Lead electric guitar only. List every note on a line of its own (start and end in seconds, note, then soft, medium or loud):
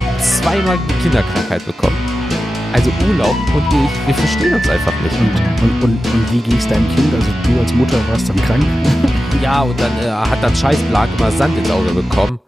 0.08 0.19 E5 medium
0.20 0.31 E5 medium
0.32 0.42 D5 medium
0.43 0.54 B4 medium
0.57 0.66 A4 loud
0.67 0.89 F#4 loud
0.90 2.27 B4 loud
3.25 3.70 B5 loud
3.73 3.83 A5 loud
3.85 4.05 F#5 medium
4.07 4.18 F#5 medium
4.19 4.41 E5 medium
4.44 5.56 D5 loud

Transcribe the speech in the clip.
zweimal eine Kinderkrankheit bekommen. Also Urlaub und ich, wir verstehen uns einfach nicht. Und, und, und, und wie ging's deinem Kind? Also du als Mutter warst dann krank? Ja, und dann äh, hat das Scheißblag immer Sand ins Auge bekommen.